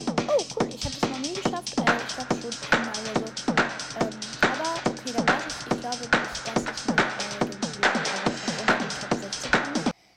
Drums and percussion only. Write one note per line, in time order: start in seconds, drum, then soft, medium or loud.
0.07 closed hi-hat medium
0.07 mid tom loud
0.07 shaker soft
0.18 kick loud
0.18 snare loud
0.18 closed hi-hat medium
0.18 shaker soft
0.18 shaker medium
0.28 snare soft
0.28 open hi-hat medium
0.28 shaker soft
0.39 open hi-hat loud
0.39 shaker medium
0.50 closed hi-hat medium
0.50 shaker soft
0.60 kick loud
0.60 closed hi-hat medium
0.60 shaker soft
0.60 shaker medium
0.71 closed hi-hat medium
0.71 shaker soft
0.81 open hi-hat medium
0.81 open hi-hat loud
0.81 shaker medium
0.92 closed hi-hat medium
0.92 shaker soft
1.03 kick loud
1.03 snare loud
1.03 closed hi-hat medium
1.03 shaker soft
1.03 shaker medium
1.14 snare medium
1.14 closed hi-hat medium
1.14 shaker soft
1.24 open hi-hat loud
1.24 shaker medium
1.35 snare medium
1.35 closed hi-hat medium
1.35 shaker soft
1.45 kick loud
1.45 closed hi-hat medium
1.45 shaker soft
1.45 shaker medium
1.56 closed hi-hat soft
1.56 shaker soft
1.67 open hi-hat loud
1.67 shaker medium
1.78 closed hi-hat medium
1.78 mid tom medium
1.78 shaker soft
1.88 kick loud
1.88 snare loud
1.88 clap loud
1.88 closed hi-hat medium
1.88 shaker soft
1.88 shaker medium
1.99 snare medium
1.99 closed hi-hat soft
1.99 shaker soft
2.09 open hi-hat loud
2.09 shaker medium
2.20 closed hi-hat soft
2.20 shaker soft
2.31 kick loud
2.31 closed hi-hat medium
2.31 shaker soft
2.31 shaker medium
2.41 open hi-hat medium
2.41 shaker soft
2.52 open hi-hat loud
2.52 shaker medium
2.62 snare medium
2.62 closed hi-hat medium
2.62 shaker soft
2.73 kick loud
2.73 snare loud
2.73 clap loud
2.73 closed hi-hat medium
2.73 shaker soft
2.73 shaker medium
2.84 closed hi-hat medium
2.84 shaker soft
2.94 open hi-hat loud
2.94 shaker medium
3.05 snare medium
3.05 closed hi-hat medium
3.05 shaker soft
3.15 kick loud
3.15 closed hi-hat medium
3.15 shaker medium
3.15 shaker soft
3.27 closed hi-hat medium
3.27 shaker soft
3.37 open hi-hat loud
3.37 shaker medium
3.48 closed hi-hat soft
3.48 mid tom medium
3.48 shaker soft
3.58 kick loud
3.58 snare loud
3.58 clap loud
3.58 closed hi-hat medium
3.58 shaker medium
3.58 shaker soft
3.69 snare soft
3.69 open hi-hat medium
3.69 shaker soft
3.79 open hi-hat loud
3.79 shaker medium
3.90 closed hi-hat soft
3.90 shaker soft
4.01 kick loud
4.01 closed hi-hat medium
4.01 shaker medium
4.01 shaker soft
4.12 closed hi-hat medium
4.12 shaker soft
4.22 open hi-hat medium
4.22 open hi-hat loud
4.22 shaker medium
4.33 closed hi-hat soft
4.33 shaker soft
4.43 kick loud
4.43 snare loud
4.43 clap loud
4.43 closed hi-hat medium
4.43 shaker soft
4.43 shaker medium
4.54 snare medium
4.54 closed hi-hat medium
4.54 shaker soft
4.64 open hi-hat loud
4.64 shaker medium
4.75 snare medium
4.75 closed hi-hat soft
4.75 shaker soft
4.85 kick loud
4.85 closed hi-hat medium
4.85 shaker medium
4.85 shaker soft
4.97 closed hi-hat medium
4.97 shaker soft
5.06 open hi-hat loud
5.06 shaker medium
5.18 closed hi-hat soft
5.18 mid tom medium
5.18 shaker soft
5.28 kick loud
5.28 snare loud
5.28 clap loud
5.28 closed hi-hat medium
5.28 shaker soft
5.28 shaker medium
5.39 snare medium
5.39 closed hi-hat medium
5.39 shaker soft
5.50 open hi-hat loud
5.50 shaker medium
5.61 closed hi-hat soft
5.61 shaker soft
5.71 kick loud
5.71 closed hi-hat medium
5.71 shaker soft
5.71 shaker loud
5.82 open hi-hat medium
5.82 shaker soft
5.92 open hi-hat loud
5.92 shaker medium
6.03 closed hi-hat medium
6.03 shaker soft
6.13 kick loud
6.13 snare loud
6.13 clap loud
6.13 closed hi-hat medium
6.13 shaker soft
6.13 shaker medium
6.24 closed hi-hat medium
6.24 shaker soft
6.35 open hi-hat loud
6.35 shaker medium
6.46 snare medium
6.46 closed hi-hat medium
6.46 shaker soft
6.56 kick loud
6.56 closed hi-hat medium
6.56 shaker medium
6.56 shaker soft
6.67 clap soft
6.67 closed hi-hat medium
6.67 shaker soft
6.77 open hi-hat loud
6.77 shaker medium
6.88 closed hi-hat medium
6.88 mid tom medium
6.88 shaker soft
6.98 kick loud
6.98 snare loud
6.98 clap loud
6.98 closed hi-hat medium
6.98 shaker medium
6.98 shaker soft
7.09 snare soft
7.09 open hi-hat medium
7.09 shaker soft
7.19 snare loud
7.19 open hi-hat loud
7.19 shaker medium
7.31 snare soft
7.31 closed hi-hat medium
7.31 shaker soft
7.41 kick loud
7.41 closed hi-hat medium
7.41 shaker medium
7.41 shaker soft
7.52 closed hi-hat medium
7.52 shaker soft
7.63 open hi-hat loud
7.63 mid tom medium
7.63 shaker medium
7.73 closed hi-hat medium
7.73 shaker soft
7.84 snare loud
7.84 clap loud
7.84 closed hi-hat medium
7.84 shaker soft
7.84 shaker medium
7.95 snare medium
7.95 closed hi-hat medium
7.95 mid tom medium
7.95 shaker soft
8.05 snare loud
8.05 open hi-hat loud
8.05 shaker medium
8.16 snare soft
8.16 closed hi-hat medium
8.16 shaker soft
8.26 kick loud
8.26 closed hi-hat medium
8.26 crash loud
8.26 shaker loud
8.26 shaker soft
8.37 closed hi-hat medium
8.37 shaker soft
8.48 open hi-hat loud
8.48 mid tom medium
8.48 shaker medium
8.59 closed hi-hat medium
8.59 shaker soft
8.68 kick loud
8.68 snare loud
8.68 clap loud
8.68 closed hi-hat medium
8.68 shaker medium
8.68 shaker soft
8.80 snare medium
8.80 closed hi-hat medium
8.80 mid tom medium
8.80 shaker soft
8.90 open hi-hat loud
8.90 shaker medium
9.01 closed hi-hat medium
9.01 shaker soft
9.11 kick loud
9.11 closed hi-hat medium
9.11 shaker soft
9.11 shaker medium
9.22 open hi-hat medium
9.22 shaker soft
9.32 open hi-hat loud
9.32 shaker medium
9.43 snare medium
9.43 closed hi-hat medium
9.43 shaker soft
9.53 kick loud
9.53 snare loud
9.53 clap loud
9.53 closed hi-hat medium
9.53 shaker medium
9.53 shaker soft
9.65 closed hi-hat medium
9.65 shaker soft
9.75 open hi-hat loud
9.75 mid tom medium
9.75 shaker medium
9.85 snare medium
9.85 closed hi-hat medium
9.85 mid tom medium
9.85 shaker soft